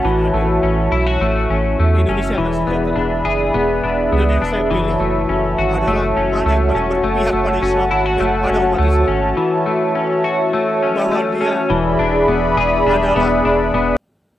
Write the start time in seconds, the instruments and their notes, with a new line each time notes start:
Already playing: clean electric guitar A3 C#4 F#4, analog synth pad F#4 A5
0.04 analog synth bass A1, clean electric guitar E3, analog synth pad C#5 E5
0.33 analog synth bass A1, clean electric guitar A3
0.63 analog synth bass A1, clean electric guitar C#4
0.91 analog synth bass B1, clean electric guitar E4
1.07 clean electric guitar F#4
1.21 analog synth bass A1, clean electric guitar A3
1.50 analog synth bass A1, clean electric guitar C#4
1.79 analog synth bass E2, clean electric guitar A3
2.08 analog synth bass F#1, clean electric guitar C#4
2.37 analog synth bass E1, clean electric guitar E3, analog synth pad G#4 D5 B5
2.67 analog synth bass E1, clean electric guitar B3
2.96 analog synth bass E1, clean electric guitar D4
3.25 analog synth bass F#1, clean electric guitar G#4
3.54 analog synth bass E1, clean electric guitar B3
3.83 analog synth bass E1, clean electric guitar D4
4.12 analog synth bass C#2, clean electric guitar B3
4.42 analog synth bass E1, clean electric guitar D4
4.71 analog synth bass F#1, clean electric guitar E3, analog synth pad F#4 C#5 A5
5.00 analog synth bass F#1, clean electric guitar A3
5.29 analog synth bass F#1, clean electric guitar C#4
5.58 analog synth bass G#1, clean electric guitar F#4
5.87 analog synth bass F#1, clean electric guitar A3
6.16 analog synth bass F#1, clean electric guitar C#4
6.45 analog synth bass C#2, clean electric guitar A3
6.74 analog synth bass E1, clean electric guitar C#4
7.03 analog synth bass F#1, clean electric guitar A3, analog synth pad F#5
7.33 analog synth bass F#1, clean electric guitar A3
7.62 analog synth bass F#1, clean electric guitar C#4
7.91 analog synth bass G#1, clean electric guitar E4
8.06 clean electric guitar F#4
8.20 analog synth bass F#1, clean electric guitar A3
8.49 analog synth bass F#1, clean electric guitar C#4
8.78 analog synth bass D2, clean electric guitar A3
9.08 analog synth bass G#1, clean electric guitar C#4
9.37 clean electric guitar E3, analog synth pad C#5 E5
9.66 clean electric guitar A3
9.95 clean electric guitar C#4
10.24 clean electric guitar F#4
10.53 clean electric guitar A3
10.82 clean electric guitar C#4
11.12 clean electric guitar A3
11.41 clean electric guitar C#4
11.69 analog synth bass E1, clean electric guitar E3, analog synth pad G#4 D5 E5 B5
11.99 analog synth bass E1, clean electric guitar D4
12.28 analog synth bass E1, clean electric guitar B3
12.57 analog synth bass E1, clean electric guitar G#4
12.86 analog synth bass E1, clean electric guitar D4
13.16 analog synth bass E1, clean electric guitar B3
13.45 analog synth bass E1, clean electric guitar D4
13.73 analog synth bass E1, clean electric guitar B3